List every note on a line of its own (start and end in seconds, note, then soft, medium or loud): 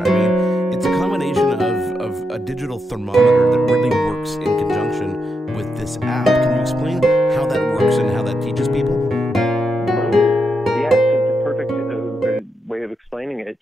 0.05 3.17 F#3 medium
0.05 0.82 C#4 medium
0.05 1.60 E4 medium
0.05 0.83 C5 loud
0.83 3.12 C#4 medium
0.83 1.36 A#4 medium
1.36 1.51 G#4 medium
1.60 3.15 F#4 medium
3.14 3.93 B2 medium
3.14 3.93 D#3 soft
3.14 3.67 B4 loud
3.19 4.69 D#4 soft
3.68 3.91 B4 medium
3.91 6.25 D#3 medium
3.91 4.07 A#4 loud
4.46 5.47 G#4 medium
4.70 6.24 F#4 medium
5.48 6.00 A#2 medium
6.02 6.25 B2 medium
6.26 7.03 C3 medium
6.26 7.02 D#3 medium
6.26 7.77 D#4 soft
6.26 7.54 F#4 soft
6.26 7.02 D#5 loud
7.02 7.78 D#3 medium
7.02 7.80 C5 medium
7.55 7.79 A#4 medium
7.78 9.09 B2 medium
7.78 9.34 D#3 soft
7.78 9.36 G#3 soft
7.78 9.34 G#4 medium
8.57 9.10 C#3 medium
9.11 9.35 B2 medium
9.35 12.39 A#2 medium
9.35 10.13 A#3 soft
9.35 11.69 C#4 medium
9.35 10.65 F4 medium
9.87 10.12 F#4 medium
10.12 12.39 A#3 medium
10.12 11.42 G#4 medium
10.66 10.90 A#4 medium
10.91 12.20 C5 loud
11.69 12.39 C#4 soft
12.22 12.39 C5 soft